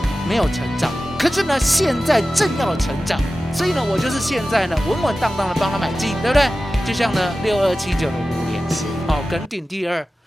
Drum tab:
HH |oooooooo|oooooooo|oooooooo|
SD |--o---o-|--o---o-|--o---o-|
BD |oo--o--o|o---o---|oo--o--o|